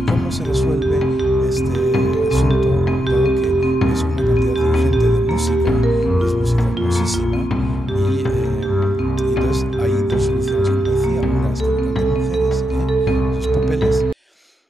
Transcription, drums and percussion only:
0.08 frame drum medium
0.26 frame drum soft
0.64 frame drum soft
0.83 frame drum soft
1.01 frame drum soft
1.39 frame drum soft
1.57 frame drum soft
1.76 frame drum soft
1.94 frame drum medium
2.13 frame drum soft
2.50 frame drum soft
2.68 frame drum soft
2.87 frame drum soft
3.25 frame drum soft
3.44 frame drum soft
3.62 frame drum soft
3.81 frame drum medium
4.38 frame drum soft
4.56 frame drum soft
4.74 frame drum soft
5.11 frame drum soft
5.30 frame drum soft
5.67 frame drum medium
6.04 frame drum soft
6.40 frame drum soft
6.58 frame drum soft
6.96 frame drum soft
7.32 frame drum soft
7.51 frame drum medium
8.25 frame drum soft
8.64 frame drum soft
8.82 frame drum soft
9.37 frame drum soft
10.12 frame drum soft
10.49 frame drum soft
10.67 frame drum soft
11.23 frame drum soft
11.96 frame drum soft
12.32 frame drum soft
12.51 frame drum soft
13.07 frame drum soft
13.82 frame drum medium

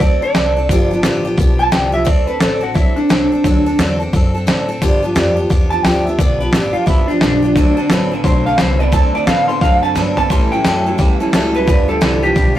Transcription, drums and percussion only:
0.00 kick loud
0.00 open hi-hat soft
0.35 snare loud
0.35 open hi-hat medium
0.69 kick loud
0.69 open hi-hat soft
1.03 snare loud
1.03 open hi-hat soft
1.38 kick loud
1.38 open hi-hat medium
1.72 snare loud
1.72 open hi-hat medium
2.07 kick loud
2.07 open hi-hat medium
2.41 snare loud
2.41 open hi-hat medium
2.75 kick loud
2.75 open hi-hat soft
3.10 snare loud
3.10 open hi-hat medium
3.44 kick loud
3.44 open hi-hat soft
3.79 snare loud
3.79 open hi-hat soft
4.13 kick loud
4.13 open hi-hat medium
4.48 snare loud
4.48 open hi-hat medium
4.82 kick medium
4.82 open hi-hat soft
5.16 snare loud
5.16 open hi-hat medium
5.50 kick loud
5.50 open hi-hat medium
5.85 snare loud
5.85 open hi-hat medium
6.19 kick loud
6.19 open hi-hat soft
6.53 snare loud
6.53 open hi-hat soft
6.87 kick loud
6.87 open hi-hat medium
7.21 snare loud
7.21 open hi-hat soft
7.56 kick loud
7.56 open hi-hat soft
7.90 snare loud
7.90 open hi-hat soft
8.24 kick loud
8.24 open hi-hat medium
8.58 snare loud
8.58 open hi-hat medium
8.92 kick loud
8.92 open hi-hat soft
9.27 snare loud
9.27 open hi-hat soft
9.61 kick loud
9.61 open hi-hat soft
9.96 snare medium
9.96 open hi-hat medium
10.17 floor tom medium
10.30 kick loud
10.30 open hi-hat soft
10.65 snare loud
10.65 open hi-hat soft
10.99 kick loud
10.99 open hi-hat medium
11.33 snare loud
11.33 open hi-hat medium
11.68 kick loud
11.68 open hi-hat soft
12.02 snare loud
12.02 open hi-hat soft
12.36 kick loud
12.36 open hi-hat soft

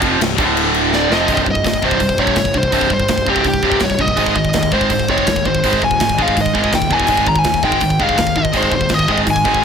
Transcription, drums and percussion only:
0.02 kick loud
0.02 crash medium
0.21 snare loud
0.21 crash medium
0.38 kick loud
0.38 crash medium
0.57 crash medium
0.74 crash medium
0.93 snare medium
1.12 snare medium
1.28 kick medium
1.28 open hi-hat medium
1.37 kick medium
1.46 kick medium
1.55 kick medium
1.64 kick medium
1.64 snare loud
1.64 open hi-hat medium
1.74 kick medium
1.82 kick medium
1.91 kick medium
2.00 kick medium
2.00 open hi-hat medium
2.09 kick medium
2.18 kick medium
2.27 kick medium
2.36 kick medium
2.36 snare loud
2.36 open hi-hat medium
2.45 kick medium
2.54 kick medium
2.63 kick medium
2.72 kick medium
2.72 open hi-hat medium
2.81 kick medium
2.90 kick medium
3.00 kick medium
3.08 kick medium
3.08 snare loud
3.08 open hi-hat medium
3.18 kick medium
3.26 kick medium
3.36 kick medium
3.44 kick medium
3.44 open hi-hat medium
3.54 kick medium
3.63 kick medium
3.72 kick medium
3.80 kick medium
3.80 snare loud
3.80 open hi-hat soft
3.90 kick medium
3.99 kick medium
4.08 kick medium
4.17 kick medium
4.17 open hi-hat soft
4.26 kick medium
4.36 kick medium
4.45 kick medium
4.53 kick medium
4.53 snare loud
4.53 open hi-hat medium
4.63 kick medium
4.72 kick medium
4.81 kick medium
4.90 kick medium
4.90 open hi-hat medium
4.99 kick medium
5.09 kick medium
5.18 kick medium
5.27 kick medium
5.27 snare loud
5.27 open hi-hat medium
5.36 kick medium
5.45 kick medium
5.55 kick medium
5.64 kick medium
5.64 open hi-hat medium
5.73 kick medium
5.82 kick medium
5.91 kick medium
6.00 kick medium
6.00 snare loud
6.00 open hi-hat medium
6.09 kick medium
6.19 kick medium
6.28 kick medium
6.37 kick medium
6.37 open hi-hat medium
6.46 kick medium
6.55 kick medium
6.64 kick medium
6.73 kick medium
6.73 snare medium
6.73 open hi-hat medium
6.82 kick medium
6.91 kick medium
7.00 kick medium
7.07 kick medium
7.07 open hi-hat soft
7.17 kick medium
7.27 kick medium
7.36 kick medium
7.44 kick medium
7.44 snare loud
7.44 open hi-hat medium
7.54 kick medium
7.63 kick medium
7.72 kick medium
7.81 kick medium
7.81 open hi-hat medium
7.90 kick medium
8.00 kick medium
8.09 kick medium
8.18 kick medium
8.18 snare loud
8.18 open hi-hat medium
8.27 kick medium
8.36 kick medium
8.45 kick medium
8.53 kick medium
8.53 open hi-hat medium
8.63 kick medium
8.72 kick medium
8.81 kick medium
8.89 kick medium
8.89 snare loud
8.89 open hi-hat medium
8.99 kick medium
9.08 kick medium
9.18 kick medium
9.27 kick medium
9.27 open hi-hat medium
9.36 kick medium
9.45 kick medium
9.55 kick medium

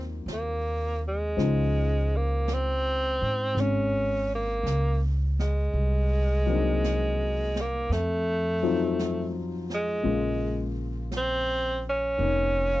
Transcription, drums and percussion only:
0.28 brush sweep soft
0.28 snare soft
0.28 hi-hat pedal soft
1.39 brush sweep soft
1.39 snare soft
2.48 brush sweep soft
2.48 snare soft
2.48 hi-hat pedal soft
3.57 brush sweep soft
3.57 snare soft
4.66 brush sweep soft
4.66 snare soft
4.66 hi-hat pedal soft
5.39 snare soft
5.75 brush sweep soft
6.84 brush sweep soft
6.84 snare soft
6.84 hi-hat pedal soft
7.56 snare soft
7.92 brush sweep soft
7.92 snare soft
8.99 brush sweep soft
8.99 snare soft
8.99 hi-hat pedal soft
9.70 snare soft
10.05 brush sweep soft
11.12 brush sweep soft
11.12 snare soft
11.12 hi-hat pedal soft
12.20 brush sweep soft

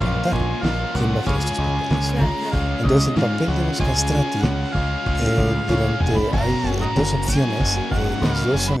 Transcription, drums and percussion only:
0.00 kick medium
0.00 crash medium
0.32 kick loud
0.64 snare loud
0.64 crash medium
1.27 kick loud
1.27 crash medium
1.90 snare loud
1.90 crash medium
2.22 kick medium
2.53 kick medium
2.53 crash medium
2.85 kick medium
3.16 snare loud
3.16 crash medium
3.80 kick loud
3.80 crash medium
4.43 snare loud
4.43 crash medium
4.75 kick medium
5.06 kick medium
5.06 crash medium
5.38 kick medium
5.70 snare medium
6.00 mid tom loud
6.17 floor tom medium
6.33 kick loud
6.33 crash medium
6.96 snare loud
6.96 crash medium
7.28 kick medium
7.60 kick medium
7.60 crash medium
7.91 kick medium
8.23 snare loud
8.23 crash medium

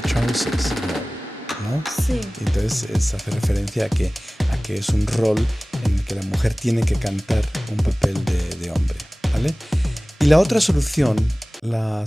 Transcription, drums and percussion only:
0.05 kick loud
0.05 snare loud
0.05 closed hi-hat medium
0.05 mid tom loud
0.11 snare medium
0.17 snare loud
0.17 closed hi-hat soft
0.23 snare medium
0.29 snare loud
0.29 closed hi-hat loud
0.35 snare medium
0.41 snare medium
0.41 closed hi-hat soft
0.47 snare medium
0.53 kick loud
0.53 snare loud
0.53 closed hi-hat medium
0.59 snare loud
0.65 snare medium
0.65 closed hi-hat soft
0.65 mid tom loud
0.71 snare loud
0.77 snare loud
0.77 closed hi-hat loud
0.83 snare loud
0.89 snare medium
0.89 closed hi-hat soft
0.95 snare medium
1.50 clap loud
1.86 clap medium
1.98 kick loud
1.98 closed hi-hat medium
1.98 ride medium
2.11 closed hi-hat soft
2.11 mid tom loud
2.22 closed hi-hat loud
2.22 ride medium
2.35 closed hi-hat soft
2.47 kick loud
2.47 snare loud
2.47 closed hi-hat medium
2.47 ride medium
2.59 closed hi-hat soft
2.71 closed hi-hat loud
2.71 mid tom loud
2.71 ride medium
2.83 closed hi-hat medium
2.83 ride soft
2.95 kick loud
2.95 closed hi-hat medium
2.95 ride medium
3.07 closed hi-hat soft
3.07 ride soft
3.19 closed hi-hat loud
3.19 ride medium
3.31 closed hi-hat soft
3.31 mid tom medium
3.43 kick loud
3.43 closed hi-hat medium
3.43 ride medium
3.56 closed hi-hat soft
3.68 closed hi-hat loud
3.68 ride medium
3.80 snare soft
3.80 closed hi-hat soft
3.92 kick loud
3.92 closed hi-hat medium
3.92 mid tom medium
3.92 ride medium
4.04 closed hi-hat soft
4.16 closed hi-hat loud
4.16 ride medium
4.28 closed hi-hat soft
4.40 kick loud
4.40 snare loud
4.40 closed hi-hat medium
4.40 ride medium
4.52 snare medium
4.52 closed hi-hat soft
4.52 mid tom loud
4.64 closed hi-hat loud
4.64 ride medium
4.77 closed hi-hat medium
4.89 kick loud
4.89 closed hi-hat medium
4.89 ride medium
5.01 closed hi-hat soft
5.13 closed hi-hat loud
5.13 mid tom medium
5.13 ride medium
5.25 closed hi-hat soft
5.37 kick loud
5.37 snare loud
5.37 closed hi-hat medium
5.37 ride medium
5.49 snare soft
5.49 closed hi-hat soft
5.61 closed hi-hat loud
5.61 ride medium
5.73 snare soft
5.73 closed hi-hat soft
5.73 mid tom medium
5.85 kick loud
5.85 closed hi-hat medium
5.85 ride medium
5.97 closed hi-hat soft
6.10 closed hi-hat loud
6.10 ride medium
6.22 closed hi-hat soft
6.34 kick loud
6.34 snare loud
6.34 closed hi-hat medium
6.34 mid tom medium
6.34 ride medium
6.46 closed hi-hat soft
6.58 closed hi-hat loud
6.58 ride medium
6.70 closed hi-hat medium
6.70 ride soft
6.82 kick loud
6.82 closed hi-hat medium
6.82 ride medium
6.94 closed hi-hat soft
6.94 mid tom medium
6.94 ride soft
7.06 closed hi-hat loud
7.06 open hi-hat medium
7.19 closed hi-hat soft
7.30 kick loud
7.30 snare loud
7.30 closed hi-hat medium
7.30 ride medium
7.43 closed hi-hat soft
7.55 snare loud
7.55 closed hi-hat loud
7.55 mid tom medium
7.55 ride medium
7.67 closed hi-hat soft
7.79 kick loud
7.79 closed hi-hat medium
7.79 ride medium
7.91 closed hi-hat soft
7.91 ride soft
8.03 closed hi-hat loud
8.03 ride medium
8.15 closed hi-hat soft
8.15 mid tom medium
8.27 kick loud
8.27 snare loud
8.27 closed hi-hat medium
8.27 ride medium
8.39 snare medium
8.39 closed hi-hat soft
8.51 closed hi-hat loud
8.51 ride medium
8.64 closed hi-hat medium
8.76 kick loud
8.76 closed hi-hat medium
8.76 mid tom medium
8.76 ride medium
8.88 closed hi-hat soft
9.00 closed hi-hat loud
9.00 ride medium
9.12 closed hi-hat soft
9.24 kick loud
9.24 snare loud
9.24 closed hi-hat medium
9.24 ride medium
9.36 snare soft
9.36 closed hi-hat soft
9.36 mid tom medium
9.48 closed hi-hat loud
9.48 ride medium
9.60 snare soft
9.60 closed hi-hat soft
9.72 kick loud
9.72 closed hi-hat medium
9.72 ride medium
9.85 closed hi-hat soft
9.85 mid tom medium
9.97 closed hi-hat loud
9.97 ride medium
10.09 closed hi-hat soft
10.21 kick loud
10.21 snare loud
10.21 closed hi-hat medium
10.21 ride medium
10.33 closed hi-hat soft
10.45 closed hi-hat loud
10.45 mid tom medium
10.45 ride medium
10.57 closed hi-hat medium
10.57 ride soft
10.69 kick loud
10.69 closed hi-hat medium
10.69 ride medium
10.82 closed hi-hat soft
10.82 ride soft
10.93 closed hi-hat loud
10.93 ride medium
11.06 closed hi-hat soft
11.06 mid tom medium
11.18 kick loud
11.18 closed hi-hat medium
11.18 ride medium
11.30 closed hi-hat soft
11.42 closed hi-hat loud
11.42 ride medium
11.54 snare soft
11.54 closed hi-hat soft

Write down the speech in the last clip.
trousers role, ¿no? Sí. entonces se hace referencia a que a que es un rol en el que la mujer tiene que cantar un papel de, de hombre, ¿vale? Y la otra solución, la